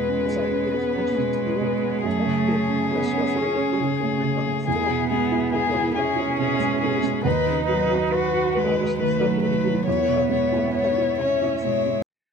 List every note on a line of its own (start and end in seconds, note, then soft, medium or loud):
0.00 2.01 E2 soft
0.00 1.17 B2 soft
0.00 0.75 G#3 medium
0.00 0.22 B3 soft
0.00 4.67 C#4 soft
0.00 4.67 G#4 soft
0.00 2.02 B4 soft
0.00 2.04 B4 soft
0.08 0.43 C#4 soft
0.29 0.64 G#4 soft
0.51 0.86 C#4 soft
0.73 1.18 B3 medium
0.73 1.09 G#4 soft
0.95 1.31 C#4 soft
1.17 1.53 B2 soft
1.17 2.06 G#3 medium
1.39 1.74 B3 soft
1.60 1.96 B2 soft
1.82 2.05 B3 soft
2.03 4.61 F#2 soft
2.03 2.92 A3 medium
2.03 4.62 G#4 soft
2.03 4.66 C#5 soft
2.25 2.61 C#3 soft
2.48 2.84 A3 soft
2.69 3.05 C#4 soft
2.92 3.38 B3 medium
2.92 3.27 G#4 soft
3.13 3.48 C#4 soft
3.36 3.79 C#4 medium
3.36 3.70 G#4 soft
3.57 3.92 C#4 soft
3.80 4.14 C#3 soft
4.03 4.37 A3 soft
4.23 4.58 C#3 soft
4.46 4.67 A3 soft
4.66 7.21 E2 soft
4.66 7.20 G#3 soft
4.66 5.97 B3 medium
4.66 7.25 E4 soft
4.66 5.09 G#4 medium
4.66 9.87 B4 soft
4.90 5.24 B2 soft
5.10 5.45 G#3 soft
5.10 5.52 G#4 soft
5.32 5.66 E4 soft
5.53 5.94 G#4 soft
5.53 5.88 G#4 soft
5.74 6.08 E4 soft
5.94 7.24 C#4 medium
5.94 6.29 G#4 soft
5.94 6.37 G#4 soft
6.16 6.51 E4 soft
6.39 6.73 B2 soft
6.39 6.80 G#4 soft
6.60 6.94 G#3 soft
6.81 7.17 B2 soft
6.81 7.24 G#4 soft
7.03 7.25 G#3 soft
7.24 9.83 D#2 soft
7.24 9.86 F#3 soft
7.24 9.87 D#4 soft
7.24 8.14 D#4 medium
7.24 7.66 B4 soft
7.46 7.81 D#3 soft
7.66 8.03 F#3 soft
7.66 8.09 B4 soft
7.90 8.25 F#4 soft
8.10 8.58 F#4 medium
8.10 8.54 B4 soft
8.10 8.47 B4 soft
8.33 8.69 F#4 soft
8.55 9.03 G#3 medium
8.55 8.91 B4 soft
8.55 8.98 B4 soft
8.77 9.12 F#4 soft
8.99 9.34 D#3 soft
8.99 9.86 A3 medium
8.99 9.42 B4 soft
9.20 9.55 F#3 soft
9.42 9.78 D#3 soft
9.42 9.85 B4 soft
9.64 9.86 F#3 soft
9.86 12.02 E2 soft
9.86 12.02 G#3 soft
9.86 11.20 B3 medium
9.86 10.29 C#5 soft
9.86 12.02 C#5 soft
9.86 12.02 E5 soft
10.08 10.44 B2 soft
10.30 10.66 G#3 soft
10.30 10.74 C#5 soft
10.52 10.88 E4 soft
10.74 11.18 C#5 soft
10.74 11.10 C#5 soft
10.97 11.33 E4 soft
11.19 11.66 C#4 medium
11.19 11.61 C#5 soft
11.19 11.55 C#5 soft
11.42 11.78 E4 soft
11.61 12.00 B2 soft
11.61 12.02 G#3 medium
11.61 12.02 C#5 soft
11.86 12.02 G#3 soft